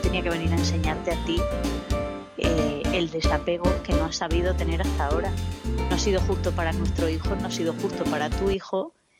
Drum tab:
RD |x-x-x-x-x-xxx-x-|----------------|xx-xxx-xxx-xxx-x|xx-xxx-xxx-xxx-x|
HH |p-p-p-p-p-p-p-p-|----------------|p-p-p-p-p-p-p-p-|p-p-p-p-p-p-p-p-|
SD |--ooo-------o---|--oo-o--o--o-o--|----o----o--oo--|----o-----o-o--o|
BD |o-----o---o---o-|--oo-o--o--o-o--|o-----o-------o-|---o--o-------o-|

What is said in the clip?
tenía que venir a enseñarte a ti eh, el desapego que no has sabido tener hasta ahora. No ha sido justo para nuestro hijo, no ha sido justo para tu hijo